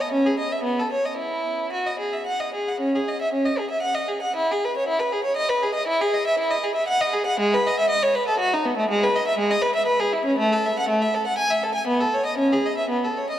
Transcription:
0.01 D#5
0.12 C#4
0.26 G#4
0.39 D#5
0.52 E5
0.63 B3
0.79 A4
0.92 C#5
1.05 D#5
1.18 E4
1.72 F#4
1.86 D#5
1.99 G#4
2.13 E5
2.26 F#5
2.40 D#5
2.54 G#4
2.68 F#5
2.80 C#4
2.95 G#4
3.08 D#5
3.22 E5
3.33 C#4
3.45 D#5
3.58 G#4
3.70 E5
3.82 F#5
3.95 D#5
4.08 G#4
4.22 F#5
4.36 E4
4.51 G#4
4.65 B4
4.77 C#5
4.88 E4
4.99 B4
5.12 G#4
5.24 C#5
5.37 D#5
5.49 B4
5.62 G#4
5.74 D#5
5.87 E4
6.01 G#4
6.14 D#5
6.27 E5
6.39 E4
6.51 D#5
6.63 G#4
6.75 E5
6.88 F#5
7.01 D#5
7.13 G#4
7.26 F#5
7.40 G#3
7.54 B4
7.67 D#5
7.79 E5
7.90 D#5
8.03 C#5
8.15 B4
8.28 A4
8.39 F#4
8.53 D#4
8.65 B3
8.77 A3
8.89 G#3
9.03 B4
9.16 D#5
9.27 E5
9.39 G#3
9.51 D#5
9.62 B4
9.75 E5
9.86 B4
10.00 G#4
10.13 E4
10.25 C#4
10.38 A3
10.53 A4
10.66 E5
10.79 F#5
10.89 A3
11.02 E5
11.14 A4
11.27 F#5
11.38 G#5
11.50 E5
11.63 A4
11.74 G#5
11.87 B3
12.01 A4
12.14 C#5
12.26 D#5
12.38 C#4
12.52 G#4
12.66 D#5
12.78 E5
12.89 B3
13.04 A4
13.17 C#5
13.30 D#5

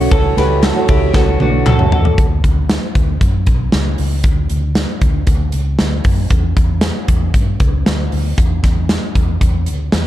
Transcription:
Already playing: A3 C#4 F#4
0.10 C#2 E3 A3 C#4 F#4 A4, kick, ride
0.36 C#2 E3 A3 C#4 F#4 G4 B4, snare, ride
0.63 F#4 A4, snare, clap, ride
0.75 C#3 E3 A3 C#4 F#4
0.88 C#2 E4 G4, kick, ride
1.13 C#2 E3 A3 C#4 F#4 A4, kick, snare, clap
1.38 B1 E3 A3 C#4 D4 F#4, high tom
1.66 C#2 F#4 A4, clap, mid tom
1.76 C#4 F#4, mid tom
1.80 A3
1.92 E2 F#4 A4, floor tom
2.05 floor tom
2.18 D2, kick, closed hi-hat
2.44 D2, kick, closed hi-hat
2.69 snare, closed hi-hat
2.95 D2, kick, closed hi-hat
3.21 F#2, kick, closed hi-hat
3.46 B1, kick, closed hi-hat
3.72 C#2, snare, closed hi-hat
3.98 C#2, open hi-hat
4.23 D2, kick, closed hi-hat
4.50 D2, closed hi-hat
4.75 snare, closed hi-hat
5.01 D2, kick, closed hi-hat
5.27 D2, kick, closed hi-hat
5.52 C#2, closed hi-hat
5.79 D2, snare, closed hi-hat
6.04 F#2, kick, open hi-hat
6.30 E2, kick, closed hi-hat
6.57 E2, kick, closed hi-hat
6.81 snare, closed hi-hat
7.08 E2, kick, closed hi-hat
7.34 G2, kick, closed hi-hat
7.60 C#2, kick, closed hi-hat
7.86 D2, snare, closed hi-hat
8.12 D2, open hi-hat
8.38 E2, kick, closed hi-hat
8.63 E2, kick, snare, closed hi-hat
8.89 snare, closed hi-hat
9.15 E2, kick, closed hi-hat
9.41 E2, kick, closed hi-hat
9.66 D2, closed hi-hat
9.92 E2, snare, closed hi-hat

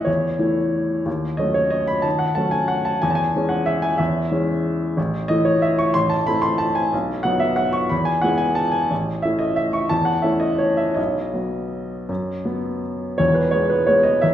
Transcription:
Already playing: A3 E5
0.05 E2 C#5
0.39 E3 A3 E4
1.06 D#2
1.37 F#3 A3 C#4 D#5
1.54 C#5
1.70 D#5
1.87 B5
2.02 D#3 A5
2.19 F#5
2.35 F#3 A3 C#4 A5
2.51 G#5
2.68 F#5
2.85 A5
3.02 E2 G#5
3.10 A5
3.15 G#5
3.36 E3 G#3 C#4
3.49 F#5
3.66 E5
3.82 G#5
3.98 E2 E5
4.32 E3 G#3 C#4
4.97 A1
5.28 E3 A3 E4 D#5
5.45 C#5
5.62 E5
5.79 C#6
5.94 A1 C6
6.10 A5
6.27 A3 C4 E4 B5
6.42 C6
6.58 A5
6.75 G#5
6.93 B1
7.23 F#3 B3 D#4 F#5
7.40 E5
7.56 F#5
7.73 C#6
7.89 E2 B5
8.05 G#5
8.22 G#3 B3 E4 F#5
8.38 G#5
8.55 A5
8.72 G#5
8.91 A1
9.22 A3 C#4 E4 E5
9.39 D#5
9.56 E5
9.73 C#6
9.89 E2 A5
10.05 F#5
10.22 A3 C#4 E4 E5
10.40 D#5
10.58 C#5
10.77 E5
10.94 B1 D#5
11.34 F#3 B3
12.09 F#2
12.45 F#3 B3
13.18 E1 E2 C#5
13.34 B4
13.51 G#3 B3 C#5
13.70 B4
13.87 G#3 B3 C#5
14.03 D#5
14.22 E1 E2 E5

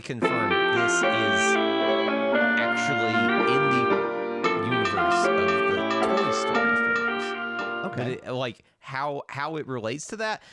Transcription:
0.22 F2 F3 C4 E4 A4
0.50 G4
0.77 F4
1.01 A2 A3 C#4 E4 G4 C#5
1.56 E4
1.80 A3 E4 G4 C5
1.88 C#5
2.08 C#4
2.32 A#2 A#3 D4 F4 A#4 D5 E5
2.41 F5
2.61 F4
3.13 F4
3.29 G4
3.37 G2 G3 D4 F4 A#4
3.90 G3 D4 F4 A#4
4.43 F2 F3 A3 C4 E4 A4, high agogo
4.71 G4
4.85 high agogo
4.97 F4, low woodblock
5.12 high agogo
5.22 A2 A3 C#4 E4 G4 C#5
5.48 high agogo
5.77 E4
5.91 high agogo
6.01 A3 E4 G4 A4 C5, low woodblock
6.09 C#5
6.17 high agogo
6.53 A#2 A#3 D4 F4 A#4 D5 F5, high agogo
6.96 high agogo
7.07 G4, low woodblock
7.22 high agogo
7.35 F4
7.58 G2 G3 D4 F4 A#4, high agogo
8.01 high agogo
8.11 G3 D4 F4 A#4, low woodblock
8.28 high agogo

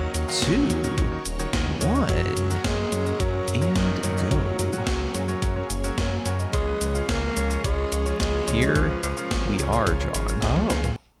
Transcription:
Already playing: F#3 A#3 C#4 D#4 F#4 C#5
0.01 D#3 D#4 F#4 A#4 C#5
0.14 D#2 F#3, closed hi-hat, shaker
0.28 D#3 D#4 F#4 A#4 F5, shaker
0.42 A#1 D#3 D#4 F#4 A#4 C#5, kick, snare, closed hi-hat, shaker
0.70 D#2 D#3 D#4 F#4 A#4 C#5, closed hi-hat, shaker
0.84 D#3 D#4 F#4 A#4 C#5, shaker
0.98 D#2 D#3 D#4 F#4 A#4 C#5, kick, closed hi-hat, shaker
1.12 D#3 D#4 F#4 A#4 C#5
1.25 D#1, closed hi-hat, shaker
1.39 D#3 D#4 F#4 A#4 C#5, shaker
1.53 D#2 D#3 D#4 F#4 A#4 C#5, kick, snare, closed hi-hat, shaker
1.81 D#2 D#4 F#4 A#4 C#5, closed hi-hat, shaker
1.95 D#4 F#4 A#4 D#5, shaker
2.09 F#2 F#3 A#3 C#4 F#4 A#4 C#5, kick, closed hi-hat, shaker
2.23 F#3 C#4 F#4 A#4 C#5
2.37 F#2, closed hi-hat, shaker
2.50 F#3 C#4 F#4 A#4 F#5, shaker
2.64 F#2 F#3 G#3 C#4 F#4 A#4 C#5, kick, snare, closed hi-hat, shaker
2.92 F#2 F#3 C#4 F#4 A#4 C#5, closed hi-hat, shaker
3.06 F#3 C#4 F#4 A#4 C#5, shaker
3.20 F#2 F#3 C#4 F#4 A#4 C#5, kick, closed hi-hat, shaker
3.34 F#3 C#4 F#4 A#4 C#5
3.48 F#2, closed hi-hat, shaker
3.62 F#3 C#4 F#4 A#4 C#5, shaker
3.76 F#2 D#3 F#3 C#4 F#4 A#4 C#5, kick, snare, closed hi-hat, shaker
4.03 F#2 F#3 C#4 F#4 A#4 C#5, closed hi-hat, shaker
4.17 F#3 C#4 F#4 A#4 D#5, shaker
4.31 F#2 F#3 C#4 F#4 G#4 A#4 C#5, kick, closed hi-hat, shaker
4.45 F#3 C#4 F#4 A#4 C#5
4.59 F#2 F#3, closed hi-hat, shaker
4.73 F#3 C#4 F#4 A#4 F#5, shaker
4.87 C#2 F#3 C#4 F#4 A#4 C#5, kick, snare, closed hi-hat, shaker
5.14 F#2 F#3 C#4 F#4 A#4 C#5, closed hi-hat, shaker
5.28 F#3 C#4 F#4 A#4 C#5, shaker
5.42 F#2 F#3 C#4 F#4 A#4 C#5, kick, closed hi-hat, shaker
5.56 F#3 C#4 F#4 A#4 C#5
5.70 F#1, closed hi-hat, shaker
5.84 F#3 C#4 F#4 A#4 C#5, shaker
5.98 F#2 F#3 C#4 F#4 A#4 C#5, kick, snare, closed hi-hat, shaker
6.26 F#2 C#3 C#4 F#4 A#4 C#5, closed hi-hat, shaker
6.39 C#3 C#4 F#4 A#4 D#5, shaker
6.53 C#2 C#3 F3 G#3 C#4 F4 G#4 C#5, kick, closed hi-hat, shaker
6.67 C#3 C#4 F4 G#4 B4
6.81 C#2, closed hi-hat, shaker
6.95 C#3 C#4 F4 G#4 F5, shaker
7.09 C#2 C#3 A#3 C#4 F4 G#4 C#5, kick, snare, closed hi-hat, shaker
7.37 C#2 C#3 C#4 F4 G#4 C#5, closed hi-hat, shaker
7.50 C#3 C#4 F4 G#4 C#5, shaker
7.64 C#2 C#3 G#3 C#4 F4 G#4 C#5, kick, closed hi-hat, shaker
7.78 C#3 C#4 F4 G#4 C#5
7.92 C#2, closed hi-hat, shaker
8.06 C#3 C#4 F4 G#4 C#5, shaker
8.20 C#2 C#3 G#3 C#4 F4 G#4 C#5, kick, snare, closed hi-hat, shaker
8.48 C#2 C#3 C#4 F4 G#4 C#5, closed hi-hat, shaker
8.61 C#3 C#4 F4 G#4 D#5, shaker
8.75 C#2 C#3 F3 C#4 F4 G#4 A#4 C#5, kick, closed hi-hat, shaker
8.89 C#3 C#4 F4 G#4 B4
9.03 C#2 F3, closed hi-hat, shaker
9.17 C#3 C#4 F4 G#4 F5, shaker
9.31 G#1 C#3 C#4 F4 G#4 C#5, kick, snare, closed hi-hat, shaker
9.59 C#2 C#3 C#4 F4 G#4 C#5, closed hi-hat, shaker
9.73 C#3 C#4 F4 G#4 C#5, shaker
9.86 C#2 C#3 C#4 F4 G#4 C#5, kick, closed hi-hat, shaker
10.00 C#3 C#4 F4 G#4 C#5
10.14 G#1 C#3 C#4 F4 G#4 C#5, closed hi-hat, shaker
10.28 shaker
10.42 C#2 C#3 C#4 F4 G#4 D#5, kick, snare, closed hi-hat, shaker
10.56 C#3 C#4 F4 G#4 C#5, high tom
10.70 C#2 D#3 C#4 F4 G#4 F5, snare, closed hi-hat, shaker
10.84 mid tom, shaker

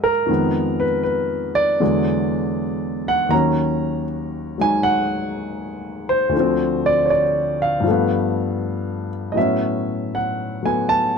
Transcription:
Already playing: G#2 F#3 G#3 A#3 B3 D#5 E5
0.04 A#4
0.26 F2 D#3 G#3
0.31 B3
0.80 B4
1.03 B4
1.55 D5
1.80 E2 D3 F#3 G#3
3.08 F#5
3.29 D#2 D#3 F#3 A#5
3.34 C#4
4.58 F#3 G#3 D#4 G#5
4.83 F#5
6.09 C5
6.29 D2 D3
6.36 F3 C4
6.86 D5
7.06 C#5
7.10 D5
7.62 F5
7.80 G2 F3
7.87 A3 B3
9.32 A2 F#3 D#5
9.37 B3 C#4 E5
10.15 F#5
10.63 F#3 A3 B3 G#5
10.89 A5

